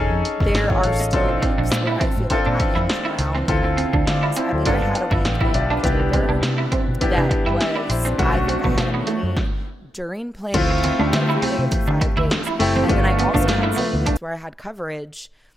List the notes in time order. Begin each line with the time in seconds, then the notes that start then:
Already playing: C#4 D#4 G#4 A4
0.11 F2
0.25 closed hi-hat
0.40 F1, kick, snare
0.54 G#1 C#4 A4, snare, closed hi-hat
0.70 F4 C#5, kick
0.83 A1 A4 F5, closed hi-hat
1.00 D#5, snare
1.13 A#1 C4 D4 F4 A4, kick, closed hi-hat
1.29 muted clean electric guitar stroke
1.42 C4, kick, closed hi-hat
1.58 A#1 D4
1.72 A#2, muted clean electric guitar stroke, snare, closed hi-hat
1.87 E4
2.00 C4, kick, closed hi-hat
2.17 A2
2.30 C4 D4 F4 A4, muted fingered electric bass stroke, kick, closed hi-hat
2.46 A#2 D4
2.60 muted clean electric guitar stroke, kick, closed hi-hat
2.75 F2 E4, snare
2.89 snare, closed hi-hat
3.05 E4
3.19 C#2, muted clean electric guitar stroke, closed hi-hat
3.35 C4, snare
3.48 D2 C4 E4 F4 A4, kick, closed hi-hat
3.64 muted clean electric guitar stroke
3.77 C4, closed hi-hat
3.93 D2 D4, kick
4.07 D3 F4 D5, muted clean electric guitar stroke, snare, closed hi-hat
4.23 E4
4.36 C4 E4 C5, closed hi-hat
4.53 D2 C4 A4
4.65 G1 A#3 D4 F4 A4, kick, closed hi-hat
4.72 B3
4.82 G2, muted clean electric guitar stroke
4.95 closed hi-hat
5.11 G1 E4, kick, snare
5.25 A1 B4 G5, snare, closed hi-hat
5.41 E4 G4 E5, kick
5.54 B1 F4 D5, muted clean electric guitar stroke, closed hi-hat
5.70 D4 B4, snare
5.83 C2 B3 D4 E4 G4, kick, closed hi-hat
6.00 muted clean electric guitar stroke
6.13 C4, kick, closed hi-hat
6.29 C2 D4
6.42 C3, muted clean electric guitar stroke, snare, closed hi-hat
6.58 E4
6.72 C4, kick, closed hi-hat
6.88 B2
7.01 B3 D4 E4 G4, muted fingered electric bass stroke, kick, closed hi-hat
7.17 C3 D4
7.31 muted clean electric guitar stroke, kick, closed hi-hat
7.46 G2 E4 B4 G5, snare
7.60 G4 E5, snare, closed hi-hat
7.76 E4 D5
7.90 A#1 E4 C5, muted clean electric guitar stroke, closed hi-hat
8.05 C4 D4 B4, snare
8.18 B1 A3 C#4 D4 F#4, kick, closed hi-hat
8.35 muted clean electric guitar stroke
8.48 C4, closed hi-hat
8.64 B1 B3, kick
8.78 B2, muted clean electric guitar stroke, snare, closed hi-hat
8.94 B3
9.07 A3, closed hi-hat
9.23 F#2
9.37 kick, snare
10.54 D2 A3 C4 E4 F4, kick, closed hi-hat, crash
10.70 muted clean electric guitar stroke
10.83 C4, closed hi-hat, muted conga
10.99 D2 A3 C4 D4 E4 F4
11.06 G4
11.13 D3, muted clean electric guitar stroke, snare, closed hi-hat, high conga
11.29 E4
11.42 C4, open hi-hat, muted conga, low conga
11.58 C3
11.71 muted fingered electric bass stroke, kick, closed hi-hat, muted conga
11.88 D3 D4
12.01 muted clean electric guitar stroke, kick, closed hi-hat
12.17 D2 E4
12.30 snare, closed hi-hat, high conga
12.47 E4
12.59 F#1 A3 C4 E4 G4, muted clean electric guitar stroke, open hi-hat
12.75 C4, high conga
12.88 G1 A3 B3 D4 F4, kick, closed hi-hat
13.05 muted clean electric guitar stroke
13.19 B3, closed hi-hat, muted conga
13.34 G1 A3 A#3 D4 F4, kick
13.41 B3
13.48 G2, muted clean electric guitar stroke, snare, closed hi-hat, high conga
13.63 E4
13.76 B3, open hi-hat, muted conga, low conga
13.93 D2
14.06 D4, muted fingered electric bass stroke, kick, closed hi-hat, muted conga, low conga